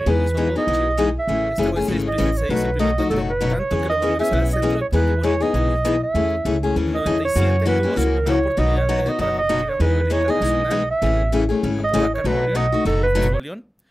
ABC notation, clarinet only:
X:1
M:4/4
L:1/8
Q:"Swing" 1/4=197
K:E
V:1 name="Clarinet"
B3 d4 e- | e3 z2 d2 c | B2 d2 A B2 c- | c d2 e2 d2 c |
B2 c d4 e- | e3 z2 d2 c- | c2 B2 ^A2 c2 | d c2 d d d2 c |
B2 c d4 e- | e3 z2 d2 c | B2 d2 A B2 c |]